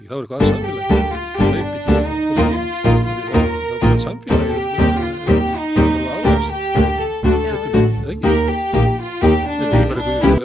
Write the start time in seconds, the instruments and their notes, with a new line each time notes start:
0.40 double bass G1, nylon-string guitar D3 G3 A#3 D4 A4, string section A#3 G4 A4, violin section A4
0.65 violin section G4
0.89 double bass D2, nylon-string guitar D3 G3 A#3 D4 A4, string section A#3 G4 A4
1.14 violin section F4
1.37 double bass G1, nylon-string guitar D3 G3 A#3 D4 A4, string section A#3 G4 A4, violin section G4
1.61 violin section D4
1.87 double bass D2, nylon-string guitar D3 G3 A#3 D4 A4, string section A#3 G4 A4
2.08 violin section D#4
2.36 double bass D#2, nylon-string guitar D#3 A#3 D#4 F4 A#4, string section A#3 D#4 F4
2.56 violin section F4
2.84 double bass A#1, nylon-string guitar D#3 A#3 D#4 F4 A#4, string section A#3 D#4 F4
3.06 violin section F4
3.31 double bass D#2, nylon-string guitar D#3 A#3 D#4 F4 A#4, string section A#3 D#4 F4, violin section A#4
3.81 double bass A#1, nylon-string guitar D#3 A#3 D#4 F4 A#4, string section A#3 D#4 F4
4.29 double bass D#2, nylon-string guitar D#3 G3 C4, string section C4 D#4 G4, violin section A4
4.54 violin section G4
4.78 double bass D#2, nylon-string guitar D#3 G3 C4, string section C4 D#4 G4
5.02 violin section F4
5.27 double bass D#2, nylon-string guitar D#3 G3 C4, string section C4 D#4 G4, violin section G4
5.52 violin section D#4
5.76 double bass D#2, nylon-string guitar D#3 G3 C4, string section C4 D#4 G4
6.24 double bass D2, nylon-string guitar D3 A#3 D4 G4, string section A#3 D4 G4, violin section A#4
6.52 violin section G4
6.74 double bass D2, nylon-string guitar D3 A#3 D4 G4, string section A#3 D4 G4
6.98 violin section A4
7.24 double bass D2, nylon-string guitar D3 A3 D4 F#4, string section A3 D4 F#4, violin section A4
7.73 double bass A1, nylon-string guitar D3 A3 D4 F#4, string section A3 D4 F#4
7.98 double bass C#2
8.23 double bass D#2, nylon-string guitar D#3 A#3 D#4 G4, string section A#3 D#4 G4, violin section A#4
8.50 violin section G4
8.73 double bass A#1, nylon-string guitar D#3 A#3 D#4 G4, string section A#3 D#4 G4
9.00 violin section F4
9.22 double bass D#2, nylon-string guitar D#3 A#3 D#4 G4, string section A#3 D#4 G4, violin section G4
9.48 violin section D4
9.72 double bass A#1, nylon-string guitar D#3 A#3 D#4 G4, string section A#3 D#4 G4
9.97 double bass B1, violin section D4
10.21 double bass C#2, nylon-string guitar C#3 E3 A3 C#4 G4, string section A3 C#4 G4, violin section E4